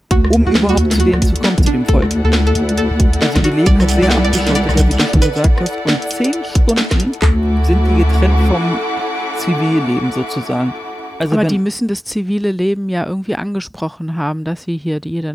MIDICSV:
0, 0, Header, 1, 7, 480
1, 0, Start_track
1, 0, Key_signature, 2, "major"
1, 0, Tempo, 444444
1, 118, Time_signature, 4, 2, 24, 8
1, 15195, End_track
2, 0, Start_track
2, 0, Title_t, "String section"
2, 0, Program_c, 0, 48
2, 112, Note_on_c, 0, 64, 78
2, 349, Note_on_c, 0, 69, 67
2, 959, Note_on_c, 0, 78, 73
2, 1059, Note_on_c, 0, 74, 83
2, 7784, Note_off_c, 0, 64, 0
2, 7796, Note_off_c, 0, 78, 0
2, 7797, Note_off_c, 0, 69, 0
2, 7797, Note_on_c, 0, 64, 71
2, 7799, Note_off_c, 0, 74, 0
2, 7888, Note_on_c, 0, 69, 75
2, 7970, Note_on_c, 0, 86, 76
2, 8021, Note_on_c, 0, 78, 75
2, 12458, Note_off_c, 0, 64, 0
2, 12459, Note_off_c, 0, 69, 0
2, 12459, Note_off_c, 0, 78, 0
2, 12461, Note_off_c, 0, 86, 0
2, 15195, End_track
3, 0, Start_track
3, 0, Title_t, "Synth pluck"
3, 0, Program_c, 1, 84
3, 119, Note_on_c, 1, 66, 96
3, 356, Note_off_c, 1, 66, 0
3, 503, Note_on_c, 1, 66, 83
3, 644, Note_off_c, 1, 66, 0
3, 748, Note_on_c, 1, 66, 91
3, 983, Note_off_c, 1, 66, 0
3, 1078, Note_on_c, 1, 66, 84
3, 1255, Note_off_c, 1, 66, 0
3, 1799, Note_on_c, 1, 62, 87
3, 1975, Note_off_c, 1, 62, 0
3, 2034, Note_on_c, 1, 69, 95
3, 2274, Note_off_c, 1, 69, 0
3, 2427, Note_on_c, 1, 69, 88
3, 2565, Note_off_c, 1, 69, 0
3, 2665, Note_on_c, 1, 69, 94
3, 2902, Note_off_c, 1, 69, 0
3, 2999, Note_on_c, 1, 69, 84
3, 3176, Note_off_c, 1, 69, 0
3, 3717, Note_on_c, 1, 66, 90
3, 3894, Note_off_c, 1, 66, 0
3, 3957, Note_on_c, 1, 74, 102
3, 4195, Note_off_c, 1, 74, 0
3, 4345, Note_on_c, 1, 74, 84
3, 4484, Note_off_c, 1, 74, 0
3, 4585, Note_on_c, 1, 74, 93
3, 4822, Note_off_c, 1, 74, 0
3, 4918, Note_on_c, 1, 74, 84
3, 5095, Note_off_c, 1, 74, 0
3, 5636, Note_on_c, 1, 71, 90
3, 5814, Note_off_c, 1, 71, 0
3, 7799, Note_on_c, 1, 69, 96
3, 12887, Note_off_c, 1, 69, 0
3, 15195, End_track
4, 0, Start_track
4, 0, Title_t, "Violin section"
4, 0, Program_c, 2, 48
4, 3956, Note_on_c, 2, 62, 69
4, 3957, Note_on_c, 2, 59, 75
4, 3957, Note_on_c, 2, 64, 69
4, 3957, Note_on_c, 2, 67, 83
4, 5858, Note_off_c, 2, 59, 0
4, 5858, Note_off_c, 2, 62, 0
4, 5858, Note_off_c, 2, 64, 0
4, 5858, Note_off_c, 2, 67, 0
4, 7797, Note_on_c, 2, 64, 69
4, 7797, Note_on_c, 2, 66, 86
4, 7798, Note_on_c, 2, 57, 77
4, 7798, Note_on_c, 2, 61, 70
4, 12458, Note_off_c, 2, 57, 0
4, 12458, Note_off_c, 2, 64, 0
4, 12458, Note_off_c, 2, 66, 0
4, 12459, Note_off_c, 2, 61, 0
4, 15195, End_track
5, 0, Start_track
5, 0, Title_t, "Wobble bass"
5, 0, Program_c, 3, 39
5, 117, Note_on_c, 3, 38, 96
5, 466, Note_off_c, 3, 38, 0
5, 505, Note_on_c, 3, 38, 79
5, 813, Note_off_c, 3, 38, 0
5, 836, Note_on_c, 3, 38, 80
5, 1186, Note_off_c, 3, 38, 0
5, 1224, Note_on_c, 3, 38, 81
5, 1533, Note_off_c, 3, 38, 0
5, 1704, Note_on_c, 3, 33, 96
5, 1782, Note_off_c, 3, 33, 0
5, 2037, Note_on_c, 3, 38, 93
5, 2386, Note_off_c, 3, 38, 0
5, 2422, Note_on_c, 3, 38, 79
5, 2732, Note_off_c, 3, 38, 0
5, 2754, Note_on_c, 3, 38, 78
5, 3105, Note_off_c, 3, 38, 0
5, 3143, Note_on_c, 3, 38, 80
5, 3452, Note_off_c, 3, 38, 0
5, 3625, Note_on_c, 3, 33, 95
5, 3702, Note_off_c, 3, 33, 0
5, 3958, Note_on_c, 3, 36, 97
5, 4307, Note_off_c, 3, 36, 0
5, 4344, Note_on_c, 3, 36, 82
5, 4653, Note_off_c, 3, 36, 0
5, 4676, Note_on_c, 3, 36, 79
5, 5026, Note_off_c, 3, 36, 0
5, 5064, Note_on_c, 3, 36, 79
5, 5373, Note_off_c, 3, 36, 0
5, 5546, Note_on_c, 3, 31, 96
5, 5623, Note_off_c, 3, 31, 0
5, 7798, Note_on_c, 3, 38, 94
5, 9194, Note_off_c, 3, 38, 0
5, 15195, End_track
6, 0, Start_track
6, 0, Title_t, "Shekere"
6, 3956, Note_on_c, 9, 82, 57
6, 4064, Note_off_c, 9, 82, 0
6, 4103, Note_on_c, 9, 82, 40
6, 4199, Note_off_c, 9, 82, 0
6, 4199, Note_on_c, 9, 82, 101
6, 4307, Note_off_c, 9, 82, 0
6, 4348, Note_on_c, 9, 82, 40
6, 4437, Note_off_c, 9, 82, 0
6, 4437, Note_on_c, 9, 82, 46
6, 4545, Note_off_c, 9, 82, 0
6, 4681, Note_on_c, 9, 82, 91
6, 4789, Note_off_c, 9, 82, 0
6, 4834, Note_on_c, 9, 82, 39
6, 4914, Note_off_c, 9, 82, 0
6, 4914, Note_on_c, 9, 82, 49
6, 5022, Note_off_c, 9, 82, 0
6, 5066, Note_on_c, 9, 82, 40
6, 5162, Note_off_c, 9, 82, 0
6, 5162, Note_on_c, 9, 82, 93
6, 5270, Note_off_c, 9, 82, 0
6, 5314, Note_on_c, 9, 82, 41
6, 5391, Note_off_c, 9, 82, 0
6, 5391, Note_on_c, 9, 82, 55
6, 5499, Note_off_c, 9, 82, 0
6, 5639, Note_on_c, 9, 82, 94
6, 5747, Note_off_c, 9, 82, 0
6, 5784, Note_on_c, 9, 82, 43
6, 5892, Note_off_c, 9, 82, 0
6, 15195, End_track
7, 0, Start_track
7, 0, Title_t, "Drums"
7, 116, Note_on_c, 9, 42, 59
7, 117, Note_on_c, 9, 36, 111
7, 224, Note_off_c, 9, 42, 0
7, 225, Note_off_c, 9, 36, 0
7, 264, Note_on_c, 9, 37, 68
7, 356, Note_on_c, 9, 46, 99
7, 372, Note_off_c, 9, 37, 0
7, 464, Note_off_c, 9, 46, 0
7, 596, Note_on_c, 9, 38, 108
7, 704, Note_off_c, 9, 38, 0
7, 744, Note_on_c, 9, 42, 34
7, 836, Note_on_c, 9, 46, 92
7, 852, Note_off_c, 9, 42, 0
7, 944, Note_off_c, 9, 46, 0
7, 985, Note_on_c, 9, 38, 57
7, 985, Note_on_c, 9, 42, 60
7, 1077, Note_off_c, 9, 42, 0
7, 1077, Note_on_c, 9, 42, 59
7, 1093, Note_off_c, 9, 38, 0
7, 1185, Note_off_c, 9, 42, 0
7, 1225, Note_on_c, 9, 37, 65
7, 1316, Note_on_c, 9, 46, 104
7, 1317, Note_on_c, 9, 36, 61
7, 1333, Note_off_c, 9, 37, 0
7, 1424, Note_off_c, 9, 46, 0
7, 1425, Note_off_c, 9, 36, 0
7, 1464, Note_on_c, 9, 42, 62
7, 1556, Note_on_c, 9, 38, 115
7, 1572, Note_off_c, 9, 42, 0
7, 1664, Note_off_c, 9, 38, 0
7, 1704, Note_on_c, 9, 36, 99
7, 1705, Note_on_c, 9, 42, 49
7, 1796, Note_on_c, 9, 46, 88
7, 1812, Note_off_c, 9, 36, 0
7, 1813, Note_off_c, 9, 42, 0
7, 1904, Note_off_c, 9, 46, 0
7, 2036, Note_on_c, 9, 42, 59
7, 2037, Note_on_c, 9, 36, 120
7, 2144, Note_off_c, 9, 42, 0
7, 2145, Note_off_c, 9, 36, 0
7, 2185, Note_on_c, 9, 37, 67
7, 2276, Note_on_c, 9, 46, 98
7, 2293, Note_off_c, 9, 37, 0
7, 2384, Note_off_c, 9, 46, 0
7, 2516, Note_on_c, 9, 38, 117
7, 2624, Note_off_c, 9, 38, 0
7, 2665, Note_on_c, 9, 42, 35
7, 2757, Note_on_c, 9, 46, 91
7, 2773, Note_off_c, 9, 42, 0
7, 2865, Note_off_c, 9, 46, 0
7, 2904, Note_on_c, 9, 42, 58
7, 2997, Note_off_c, 9, 42, 0
7, 2997, Note_on_c, 9, 42, 61
7, 3105, Note_off_c, 9, 42, 0
7, 3237, Note_on_c, 9, 46, 101
7, 3238, Note_on_c, 9, 36, 106
7, 3345, Note_off_c, 9, 46, 0
7, 3346, Note_off_c, 9, 36, 0
7, 3385, Note_on_c, 9, 42, 60
7, 3476, Note_on_c, 9, 38, 121
7, 3493, Note_off_c, 9, 42, 0
7, 3584, Note_off_c, 9, 38, 0
7, 3625, Note_on_c, 9, 36, 61
7, 3625, Note_on_c, 9, 37, 68
7, 3625, Note_on_c, 9, 38, 61
7, 3625, Note_on_c, 9, 42, 50
7, 3716, Note_on_c, 9, 46, 87
7, 3733, Note_off_c, 9, 36, 0
7, 3733, Note_off_c, 9, 37, 0
7, 3733, Note_off_c, 9, 38, 0
7, 3733, Note_off_c, 9, 42, 0
7, 3824, Note_off_c, 9, 46, 0
7, 3956, Note_on_c, 9, 42, 58
7, 3958, Note_on_c, 9, 36, 123
7, 4064, Note_off_c, 9, 42, 0
7, 4066, Note_off_c, 9, 36, 0
7, 4104, Note_on_c, 9, 37, 65
7, 4197, Note_on_c, 9, 46, 94
7, 4212, Note_off_c, 9, 37, 0
7, 4305, Note_off_c, 9, 46, 0
7, 4436, Note_on_c, 9, 38, 119
7, 4544, Note_off_c, 9, 38, 0
7, 4585, Note_on_c, 9, 42, 35
7, 4676, Note_on_c, 9, 46, 89
7, 4693, Note_off_c, 9, 42, 0
7, 4784, Note_off_c, 9, 46, 0
7, 4823, Note_on_c, 9, 38, 62
7, 4823, Note_on_c, 9, 42, 58
7, 4916, Note_off_c, 9, 42, 0
7, 4916, Note_on_c, 9, 42, 59
7, 4931, Note_off_c, 9, 38, 0
7, 5024, Note_off_c, 9, 42, 0
7, 5063, Note_on_c, 9, 37, 67
7, 5155, Note_on_c, 9, 46, 99
7, 5158, Note_on_c, 9, 36, 66
7, 5171, Note_off_c, 9, 37, 0
7, 5263, Note_off_c, 9, 46, 0
7, 5266, Note_off_c, 9, 36, 0
7, 5303, Note_on_c, 9, 42, 61
7, 5395, Note_on_c, 9, 38, 125
7, 5411, Note_off_c, 9, 42, 0
7, 5503, Note_off_c, 9, 38, 0
7, 5544, Note_on_c, 9, 42, 51
7, 5546, Note_on_c, 9, 36, 109
7, 5636, Note_on_c, 9, 46, 87
7, 5652, Note_off_c, 9, 42, 0
7, 5654, Note_off_c, 9, 36, 0
7, 5744, Note_off_c, 9, 46, 0
7, 5876, Note_on_c, 9, 42, 61
7, 5878, Note_on_c, 9, 36, 122
7, 5984, Note_off_c, 9, 42, 0
7, 5986, Note_off_c, 9, 36, 0
7, 6023, Note_on_c, 9, 37, 65
7, 6115, Note_on_c, 9, 46, 94
7, 6131, Note_off_c, 9, 37, 0
7, 6223, Note_off_c, 9, 46, 0
7, 6355, Note_on_c, 9, 38, 120
7, 6463, Note_off_c, 9, 38, 0
7, 6504, Note_on_c, 9, 42, 35
7, 6595, Note_on_c, 9, 46, 92
7, 6612, Note_off_c, 9, 42, 0
7, 6703, Note_off_c, 9, 46, 0
7, 6743, Note_on_c, 9, 42, 61
7, 6836, Note_off_c, 9, 42, 0
7, 6836, Note_on_c, 9, 42, 61
7, 6944, Note_off_c, 9, 42, 0
7, 7077, Note_on_c, 9, 46, 101
7, 7078, Note_on_c, 9, 36, 107
7, 7185, Note_off_c, 9, 46, 0
7, 7186, Note_off_c, 9, 36, 0
7, 7225, Note_on_c, 9, 42, 64
7, 7316, Note_on_c, 9, 38, 127
7, 7333, Note_off_c, 9, 42, 0
7, 7424, Note_off_c, 9, 38, 0
7, 7465, Note_on_c, 9, 37, 67
7, 7465, Note_on_c, 9, 38, 63
7, 7465, Note_on_c, 9, 42, 53
7, 7466, Note_on_c, 9, 36, 61
7, 7558, Note_on_c, 9, 46, 85
7, 7573, Note_off_c, 9, 37, 0
7, 7573, Note_off_c, 9, 38, 0
7, 7573, Note_off_c, 9, 42, 0
7, 7574, Note_off_c, 9, 36, 0
7, 7666, Note_off_c, 9, 46, 0
7, 7705, Note_on_c, 9, 42, 34
7, 7798, Note_on_c, 9, 36, 106
7, 7798, Note_on_c, 9, 39, 91
7, 7813, Note_off_c, 9, 42, 0
7, 7906, Note_off_c, 9, 36, 0
7, 7906, Note_off_c, 9, 39, 0
7, 15195, End_track
0, 0, End_of_file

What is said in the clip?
um überhaupt zu denen zu kommen, zu dem Volk. Also die leben halt sehr abgeschottet, ja, wie du schon gesagt hast. Und zehn Stunden sind die getrennt vom Zivilleben sozusagen. Also Aber die müssen das zivile Leben ja irgendwie angesprochen haben, dass sie hier jede